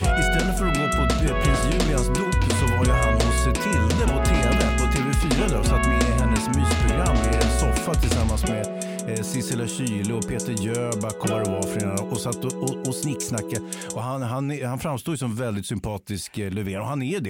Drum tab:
HH |x-x-x-x-x-x-x-x-|x-xxx-o-x-x-x-x-|x-x-x-x-x-x-x-x-|x-xxx-o-x-x-x-x-|
SD |----o---o---o---|-o-oo---o--oo---|----o---o---o---|-o-oo---o--oo---|
BD |o------------o--|o---------o--o--|o------------o--|o---------o-----|

HH |x-x-x-x-x-x-x-x-|x-xxx-o-x-x-xxxx|x-x-x-x-x-x-x-x-|x-x-x-o-x-x-xxx-|
SD |----o---o---o---|-o-oo---o--ooo--|----------------|----------------|
BD |o------------o--|o---------o--o--|----------------|----------------|

HH |x-x-x-x-x-x-x-x-|x-x-x-o-x-x-xxx-|
SD |----------------|----------------|
BD |----------------|----------------|